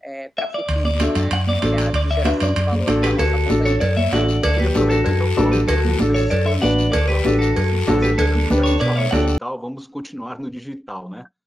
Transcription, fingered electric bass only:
0.69 D2
1.16 F#2
1.31 F#2
1.63 A1
1.93 D2
2.41 F#2
2.56 F#2
2.87 A1
3.19 D2
3.50 A1
3.81 F#2
4.13 A1
4.44 D2
4.76 A1
5.06 F#2
5.37 A1
5.68 D2
6.00 A1
6.31 F#2
6.62 A1
6.94 D2
7.26 A1
7.57 F#2
7.88 A1
8.18 D2
8.51 D2
8.81 B2
9.13 D2

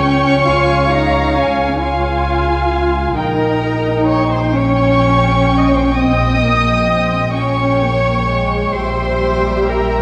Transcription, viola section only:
Already playing: C#4
0.46 F4
0.92 D#4
1.36 C#4
1.81 F4
3.17 D#4
4.54 C#4
5.94 C4
6.41 A#3
6.87 C4
7.34 C#4
7.81 A#3
8.27 G#3
8.76 G3

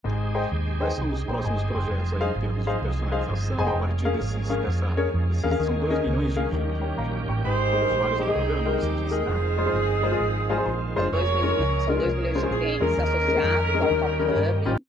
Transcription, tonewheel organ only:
0.04 G#3 C4 D#4 G4 G#4
1.90 F3
3.75 A#3 C#4
5.60 D#3 A#3 C#4
6.51 G3 G4
7.43 D#3 G#3 C4 G5
9.28 F3 F4
11.12 F3 G#3 A#3 C#4 G#4
12.98 D#3 A#3
13.88 G3 A#3 G4

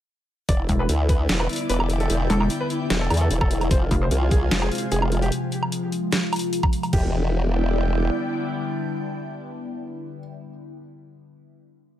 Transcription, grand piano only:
0.49 D5
0.59 E4
0.69 E4
0.79 B4
0.89 E4
1.00 E4
1.09 B4
1.20 E4
1.29 E4
1.40 B4
1.49 E4
1.60 E4
1.70 B4
1.80 E4
1.90 E4
2.00 A4
2.10 E4
2.20 E4
2.30 A4
2.40 E4
2.50 E4
2.60 B4
2.70 E4
2.81 E4
2.90 E4
3.01 A4
3.10 E4
3.21 A4
3.30 E4
3.41 A4
3.51 E4
3.61 E4
3.71 C5
3.81 F4
3.91 F4
4.01 C5
4.11 F4
4.22 F4
4.31 G#4
4.42 F4
4.51 F4
4.62 G#4
4.72 F4
4.82 F4
4.92 G#4
5.02 F4
5.12 F4
5.22 G4
6.93 G4

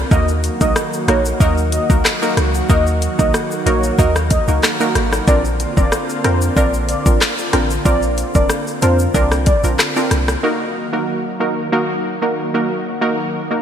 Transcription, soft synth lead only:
0.11 D#5
0.61 D#5
1.08 C#5
1.41 D#5
1.73 D#5
2.69 D#5
3.19 D#5
3.66 C#5
3.98 D#5
4.30 D#5
5.27 D5
5.77 D5
6.24 C5
6.56 D5
6.88 D5
7.85 D5
8.35 D5
8.82 C5
9.15 D5
9.46 D5

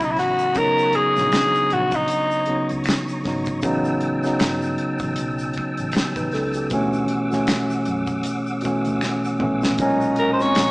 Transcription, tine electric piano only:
Already playing: C#3 F#3 B3 C#4
0.55 C#3 F#3 B3 D#4
1.15 C#3 F#3 B3 D4
1.25 D#4
2.47 C#3 F#3 B3 D#4
3.24 C#3 F#3 B3 D#4
3.63 C#3 F#3 B3 D#4
4.23 C#3 F#3 B3 D#4
5.95 B3 G4
6.17 D#4 B4
6.33 C#4 A4
6.55 B3 G4
6.70 B2 E3 A3 C#4
7.30 B2 E3 A3 C#4
8.62 B2 E3 A3 C#4
9.39 E3 A3 B3 C#4
9.78 A#2 D#3 G#3 C#4
10.38 A#2 D#3 G#3 C4
10.48 C#4

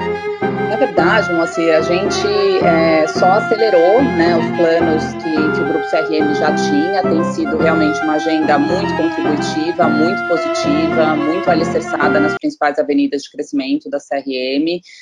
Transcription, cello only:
Already playing: G#4
0.97 F4
1.45 F#4
1.52 G4
3.17 F4
5.35 G#4
5.91 G#4
6.46 G4
7.58 G#4
8.12 E4
9.72 E4
9.79 F4
12.01 G4

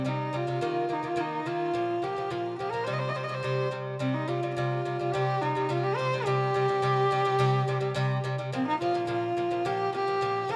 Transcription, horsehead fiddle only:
0.08 D#4
0.36 F4
0.93 D#4
1.08 F4
1.20 D#4
1.46 F4
2.03 G4
2.31 F4
2.58 G4
2.71 A#4
2.84 C5
2.93 D#5
2.99 C5
3.09 D#5
3.16 C5
3.23 D#5
3.34 C5
4.00 C4
4.14 D#4
4.27 F4
4.54 F4
5.12 G4
5.42 D#4
5.70 F4
5.83 G4
5.96 C5
6.25 G4
8.54 C4
8.67 D#4
8.80 F4
9.08 F4
9.66 G4
9.95 G4
10.52 A#4

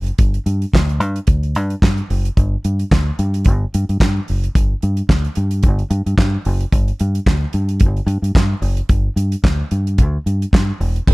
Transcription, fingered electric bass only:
Already playing: F#1
0.19 G1
0.46 G2
0.74 D2
1.00 G2
1.28 D2
1.56 G2
1.82 G2
2.10 F#1
2.37 G1
2.65 G2
2.92 D2
3.19 G2
3.46 G1
3.74 G2
3.89 G2
4.01 G2
4.30 F#1
4.56 G1
4.83 G2
5.09 D2
5.37 G2
5.64 G1
5.90 G2
6.06 G2
6.18 G2
6.46 F#1
6.73 G1
7.01 G2
7.27 D2
7.54 G2
7.81 G1
8.06 G2
8.22 G2
8.35 G2
8.62 F#1
8.89 G1
9.16 G2
9.44 D2
9.71 G2
9.99 D2
10.26 G2
10.53 G2
10.80 E1
11.08 F1

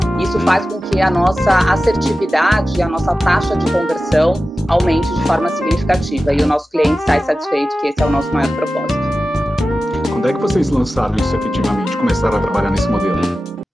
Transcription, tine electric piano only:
0.02 G#3 C4 D4 F4 G4
0.14 G#3 C4 D4 F4 G#4
0.59 G#3 C4 D4 F4 G4
0.82 G#3 C4 D4 F4 A#4
1.60 A#3 C4 D4 D#4 G4
1.72 A#3 C4 D4 D#4 A#4
2.18 A#3 C4 D4 D#4 G4
2.41 A#3 C4 D4 D#4 G4
3.21 A#3 C4 D4 D#4 F4
3.32 A#3 C4 D4 D#4 F4
3.77 A#3 C4 D4 D#4 G#4
4.00 A#3 C4 D4 D#4 G4
4.80 G#3 A#3 C4 D#4 G4
4.91 G#3 A#3 C4 D#4 A#4
5.37 G#3 A#3 C4 D#4 G4
5.60 G#3 A#3 C4 D#4 G4
6.38 C4 D#4 F4
6.84 C4 D#4 F4
7.06 C4 D#4 F4
7.97 D#3 A#3 C4 D4 G4
8.08 D#3 A#3 C4 D4 G4
8.56 D#3 A#3 C4 D4 G#4
8.78 D#3 A#3 C4 D4 F4
9.59 D#3 A#3 C4 D4 G4
9.70 D#3 A#3 C4 D4 A#4
10.16 D#3 A#3 C4 D4 G4
10.39 D#3 A#3 C4 D4 G4
11.18 G#3 A#3 C4 D#4 G4
11.30 G#3 A#3 C4 D#4 G4
11.75 G#3 A#3 C4 D#4 A#4
11.98 G#3 A#3 C4 D#4 G#4
12.77 F3 G#3 C4 D4 G4
12.88 F3 G#3 C4 D4 G4
13.35 F3 G#3 C4 D4 A#4
13.57 F3 G#3 C4 D4 G4

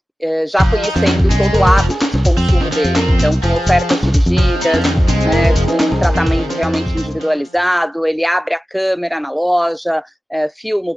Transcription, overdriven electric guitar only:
0.60 F3
0.83 D#4
0.96 F3
1.07 D#3
1.30 G#3
1.78 F3
2.38 C4
2.61 D#3
2.73 F3
2.96 C4
3.20 C4
3.43 F3
4.38 F3
4.62 D#4
4.74 F3
4.85 D#3
5.09 G#3
5.56 F3
6.16 C4
6.39 D#3
6.50 F3
6.74 C4
6.97 C4
7.21 F3

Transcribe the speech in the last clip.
é, já conhecendo todo o hábito de consumo dele. Então, com ofertas dirigidas, né, com um tratamento realmente individualizado, ele abre a câmera na loja, é, filma o